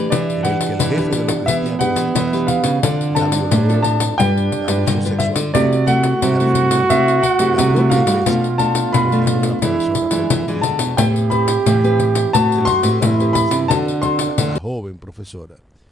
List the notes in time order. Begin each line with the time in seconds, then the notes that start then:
Already playing: D4 G4 B4
0.10 E3 D4 D5, pandeiro
0.30 pandeiro
0.43 D4 G4 B4 F#5, pandeiro
0.61 pandeiro
0.79 B2 E3, pandeiro
0.97 D4 G4 B4, pandeiro
1.13 pandeiro
1.28 pandeiro
1.46 E3 B3 D4 G4 B4 E5, pandeiro
1.66 pandeiro
1.79 D4 G4 B4 F#5, pandeiro
1.96 E3, pandeiro
2.15 B2 E3, pandeiro
2.33 D4 G4 B4, pandeiro
2.47 F5, pandeiro
2.64 C#3, pandeiro
2.82 D3 C4 D4 F4 A4, pandeiro
3.01 pandeiro
3.15 C4 F4 A4 A5, pandeiro
3.32 pandeiro
3.51 A2, pandeiro
3.69 C4 F4 A4, pandeiro
3.82 A5, pandeiro
4.00 pandeiro
4.18 G2 G3 D4 F4 B4 G5, pandeiro
4.37 pandeiro
4.52 pandeiro
4.68 G2 D4 F4 B4, pandeiro
4.87 G2 D3, pandeiro
5.05 D4 F4 B4, pandeiro
5.19 E5, pandeiro
5.36 D3, pandeiro
5.54 C3 A3 E4 F#4 G4 D5, pandeiro
5.73 pandeiro
5.87 A3 E4 F#5, pandeiro
6.03 pandeiro
6.22 C3 G3, pandeiro
6.40 A3 E4, pandeiro
6.55 pandeiro
6.71 pandeiro
6.90 C3 A3 E4 E5, pandeiro
7.08 pandeiro
7.23 F#5, pandeiro
7.39 C3 A3 E4 G4, pandeiro
7.58 C3 G3, pandeiro
7.76 A3 E4, pandeiro
7.90 F5, pandeiro
8.07 G3, pandeiro
8.26 B2 A3 D4 F4, pandeiro
8.44 pandeiro
8.58 A3 D4 F4 A5, pandeiro
8.75 pandeiro
8.93 B2 B5, pandeiro
9.12 A3 D4 F4, pandeiro
9.27 pandeiro
9.43 pandeiro
9.62 E3 G#3 D4 E4, pandeiro
9.80 pandeiro
9.95 pandeiro
10.11 E3 G#3 D4 F4, pandeiro
10.30 B2 E3, pandeiro
10.48 E3 G#3 D4 F4, pandeiro
10.61 D3 A5, pandeiro
10.79 B2, pandeiro
10.97 A2 A3 C4 G4 B4 G5, pandeiro
11.16 pandeiro
11.30 C4 G4 B4 B5, pandeiro
11.48 pandeiro
11.66 A2 E3, pandeiro
11.84 C4 G4 B4, pandeiro
12.00 pandeiro
12.15 pandeiro
12.33 A2 A3 C4 F#4 B4 A5, pandeiro
12.52 pandeiro
12.65 C6, pandeiro
12.83 A2 C4 G4 B4, pandeiro
13.02 A2 E3 E4, pandeiro
13.20 C4 G4 B4, pandeiro
13.33 B5, pandeiro
13.51 C3, pandeiro
13.68 D3 C4 D4 F#4 A4 A5, pandeiro
13.88 pandeiro
14.02 C4 F#4 A4 C6, pandeiro
14.19 pandeiro
14.38 A2 D3, pandeiro
14.55 C4